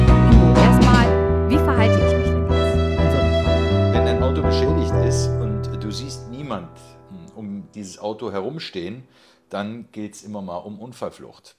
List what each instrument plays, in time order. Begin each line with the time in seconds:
Already playing: grand piano B2 B3 D#4 F#4 B4 D#5
0.07 fingered electric bass B1, steel-string acoustic guitar F#3 B3 D#4 F#4, grand piano B3 D#4 F#4 B4 D#5, kick, ride
0.31 fingered electric bass B1, steel-string acoustic guitar B3 D#4 F#4, kick, ride
0.55 fingered electric bass B1, steel-string acoustic guitar B2 F#3 B3 D#4 F#4, grand piano B3 D#4 F#4 B4 D#5, snare, clap
0.80 fingered electric bass B1, steel-string acoustic guitar B3 D#4 F#4, snare
0.93 snare
1.04 fingered electric bass E2, grand piano E3 E4 G4 B4 D5
1.29 fingered electric bass E2
1.52 fingered electric bass E2, grand piano E4 G4 B4 E5
1.77 fingered electric bass G2, violin section D5
2.00 fingered electric bass E2, grand piano E4 G4 B4 C#5
2.07 grand piano D5
2.25 fingered electric bass E2
2.48 fingered electric bass E2, grand piano E4 G4 B4 C#5, violin section E5
2.56 grand piano D5
2.74 fingered electric bass E2, violin section E5
2.97 fingered electric bass E2, grand piano E3 E4 G4 B4 D5
3.22 fingered electric bass E2
3.46 fingered electric bass E2, grand piano E4 F#4 B4 D5
3.52 grand piano G4
3.70 fingered electric bass G2, grand piano D5
3.94 fingered electric bass E2, grand piano E4 G4 B4 E5 G5
4.19 fingered electric bass E2, grand piano E5
4.43 fingered electric bass E2, grand piano E4 G4 B4 E5 G5
4.68 fingered electric bass E2, grand piano B5
4.89 fingered electric bass E1, grand piano E2 E4 G4 B4
4.95 grand piano D5